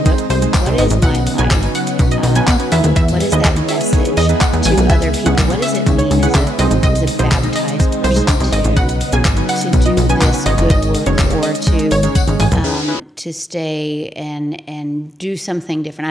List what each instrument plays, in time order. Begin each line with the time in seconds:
Already playing: string machine C3 D#3 G#3 D#4
0.06 synth keys G#3 C4 D#4 G#4 C5, kick, closed hi-hat, tambourine, shaker
0.18 closed hi-hat, shaker
0.30 analog synth bass C2, synth pluck C5, open hi-hat, tambourine, shaker
0.42 synth keys G#3 C4 D#4 G#4 C5, closed hi-hat, shaker
0.54 kick, clap, closed hi-hat, tambourine, shaker
0.66 analog synth bass C2, synth keys G#3 C4 D#4 G#4 C5, closed hi-hat, shaker
0.78 analog synth bass G#1, synth pluck D#5, open hi-hat, tambourine, shaker
0.90 analog synth bass A1, closed hi-hat, tambourine, shaker
1.02 analog synth bass B1, string machine C#3 B3, synth keys B3 C#4 D#4 F#4 B4, synth pluck F#5, kick, closed hi-hat, tambourine, shaker
1.15 closed hi-hat, tambourine, shaker
1.27 open hi-hat, shaker
1.38 analog synth bass B1, synth keys B3 C#4 D#4 F#4 B4, synth pluck G#5, closed hi-hat, shaker
1.51 analog synth bass G#1, kick, clap, closed hi-hat, tambourine, shaker
1.63 synth keys B3 C#4 D#4 F#4 B4, closed hi-hat, shaker
1.75 synth pluck F#5, open hi-hat, tambourine, shaker
1.87 closed hi-hat, tambourine, shaker
1.99 analog synth bass B1, synth keys B3 C#4 D#4 F#4 B4, kick, closed hi-hat, tambourine, shaker
2.11 synth pluck D#5, closed hi-hat, shaker
2.23 analog synth bass B1, open hi-hat, tambourine, shaker
2.35 synth keys B3 C#4 D#4 F#4 B4, synth pluck G#5, closed hi-hat, tambourine, shaker
2.47 analog synth bass B2, synth pluck F#5, kick, clap, closed hi-hat, tambourine, shaker
2.60 synth keys B3 C#4 D#4 F#4 B4, closed hi-hat, shaker
2.71 analog synth bass E2, string machine E3 G#3 G#4, synth keys B3 D#4 E4 G#4 B4, synth pluck E5, open hi-hat, tambourine, shaker
2.84 analog synth bass D#2, closed hi-hat, tambourine, shaker
2.96 analog synth bass E2, synth pluck E5, kick, closed hi-hat, tambourine, shaker
3.08 closed hi-hat, tambourine, shaker
3.20 open hi-hat, shaker
3.32 analog synth bass D#2, synth keys B3 D#4 E4 G#4 B4, synth pluck D#5, closed hi-hat, shaker
3.44 analog synth bass D#2, kick, clap, closed hi-hat, tambourine, shaker
3.56 synth keys B3 D#4 E4 G#4 C#5, closed hi-hat, shaker
3.69 synth pluck E5, open hi-hat, tambourine, shaker
3.81 closed hi-hat, shaker
3.93 synth keys B3 D#4 E4 G#4 C#5, kick, closed hi-hat, tambourine, shaker
4.05 closed hi-hat, shaker
4.17 analog synth bass E2, synth pluck D#5, open hi-hat, tambourine, shaker
4.29 synth keys B3 D#4 E4 G#4 B4, closed hi-hat, shaker
4.41 synth pluck F#5, kick, clap, closed hi-hat, tambourine, shaker
4.53 analog synth bass E2, synth keys B3 D#4 E4 G#4 B4, closed hi-hat, shaker
4.65 analog synth bass A1, synth pluck G#5, open hi-hat, tambourine, shaker
4.78 analog synth bass B1, closed hi-hat, tambourine, shaker
4.89 analog synth bass C#2, string machine C#3, synth keys B3 C#4 E4 G#4 B4, synth pluck E5, kick, closed hi-hat, tambourine, shaker
5.02 closed hi-hat, tambourine, shaker
5.14 open hi-hat, shaker
5.26 analog synth bass C#2, synth keys B3 C#4 E4 G#4 B4, synth pluck F#5, closed hi-hat, tambourine, shaker
5.38 analog synth bass B1, kick, clap, closed hi-hat, tambourine, shaker
5.50 synth keys B3 C#4 E4 G#4 C#5, closed hi-hat, shaker
5.62 synth pluck E5, open hi-hat, tambourine, shaker
5.75 closed hi-hat, tambourine, shaker
5.86 analog synth bass C#2, synth keys B3 C#4 E4 G#4 C#5, kick, closed hi-hat, tambourine, shaker
5.98 synth pluck C#5, closed hi-hat, shaker
6.11 analog synth bass C#2, open hi-hat, tambourine, shaker
6.23 synth keys B3 C#4 E4 G#4 B4, synth pluck F#5, closed hi-hat, tambourine, shaker
6.35 analog synth bass C#3, synth pluck E5, kick, clap, closed hi-hat, tambourine, shaker
6.46 synth keys B3 C#4 E4 G#4 B4, closed hi-hat, shaker
6.58 analog synth bass C2, string machine C3 D#3 G#3 D#4, synth keys G#3 C4 D#4 G#4 C5, synth pluck D#5, open hi-hat, tambourine, shaker
6.71 analog synth bass A1, closed hi-hat, tambourine, shaker
6.83 analog synth bass C2, synth pluck D#5, kick, closed hi-hat, tambourine, shaker
6.95 closed hi-hat, tambourine, shaker
7.07 open hi-hat, shaker
7.19 analog synth bass B1, synth keys G#3 C4 D#4 G#4 D#5, synth pluck C5, closed hi-hat, tambourine, shaker
7.31 analog synth bass B1, kick, clap, closed hi-hat, tambourine, shaker
7.43 synth keys G#3 C4 D#4 G#4 D#5, closed hi-hat, shaker
7.56 synth pluck D#5, open hi-hat, tambourine, shaker
7.68 closed hi-hat, tambourine, shaker
7.79 synth keys G#3 C4 D#4 G#4 C5, kick, closed hi-hat, tambourine, shaker
7.92 closed hi-hat, shaker
8.04 analog synth bass C2, synth pluck C5, open hi-hat, tambourine, shaker
8.16 synth keys G#3 C4 D#4 G#4 C5, closed hi-hat, shaker
8.28 kick, clap, closed hi-hat, tambourine, shaker
8.40 analog synth bass C2, synth keys G#3 C4 D#4 G#4 C5, closed hi-hat, shaker
8.52 analog synth bass G#1, synth pluck D#5, open hi-hat, tambourine, shaker
8.64 analog synth bass A1, closed hi-hat, shaker
8.76 analog synth bass B1, string machine C#3 B3, synth keys B3 C#4 D#4 F#4 B4, synth pluck F#5, kick, closed hi-hat, tambourine, shaker
8.89 closed hi-hat, tambourine, shaker
9.01 open hi-hat, shaker
9.12 analog synth bass B1, synth keys B3 C#4 D#4 F#4 G#4, synth pluck G#5, closed hi-hat, shaker
9.25 analog synth bass G#1, kick, clap, closed hi-hat, tambourine, shaker
9.37 synth keys B3 C#4 D#4 F#4 B4, closed hi-hat, shaker
9.49 synth pluck F#5, open hi-hat, tambourine, shaker
9.61 closed hi-hat, tambourine, shaker
9.73 analog synth bass B1, synth keys B3 C#4 D#4 F#4 B4, kick, closed hi-hat, tambourine, shaker
9.86 synth pluck D#5, closed hi-hat, shaker
9.97 analog synth bass B1, open hi-hat, tambourine, shaker
10.09 synth keys B3 C#4 D#4 F#4 B4, synth pluck G#5, closed hi-hat, shaker
10.21 analog synth bass B2, synth pluck F#5, kick, clap, closed hi-hat, tambourine, shaker
10.34 synth keys B3 C#4 D#4 F#4 B4, closed hi-hat, shaker
10.46 analog synth bass G#1, string machine D#3 G#3, synth keys G#3 C#4 D#4 G#4 C#5, synth pluck D#5, open hi-hat, tambourine, shaker
10.58 analog synth bass F#1, closed hi-hat, tambourine, shaker
10.70 analog synth bass G#1, synth pluck D#5, kick, closed hi-hat, tambourine, shaker
10.82 closed hi-hat, tambourine, shaker
10.95 open hi-hat, shaker
11.06 analog synth bass F#1, synth keys G#3 C#4 D#4 G#4 C#5, synth pluck C#5, closed hi-hat, shaker
11.19 analog synth bass F#1, kick, clap, closed hi-hat, tambourine, shaker
11.30 synth keys G#3 C#4 D#4 G#4 C#5, closed hi-hat, shaker
11.43 synth pluck D#5, open hi-hat, tambourine, shaker
11.55 closed hi-hat, tambourine, shaker
11.67 synth keys G#3 C#4 D#4 G#4 D#5, kick, closed hi-hat, tambourine, shaker
11.79 closed hi-hat, shaker
11.91 analog synth bass G#1, synth pluck C#5, open hi-hat, tambourine, shaker
12.03 synth keys G#3 C#4 D#4 G#4 C#5, closed hi-hat, tambourine, shaker
12.15 synth pluck F#5, kick, closed hi-hat, high tom, tambourine, shaker
12.27 analog synth bass G#1, synth keys G#3 C#4 D#4 G#4 C#5, closed hi-hat, shaker
12.40 analog synth bass A1, synth pluck G#5, mid tom, open hi-hat, tambourine, shaker
12.52 analog synth bass B1, closed hi-hat, floor tom, shaker
12.64 synth keys C#4 E4 G#4 B4, downlifter
12.88 synth keys C#4 E4 G#4 B4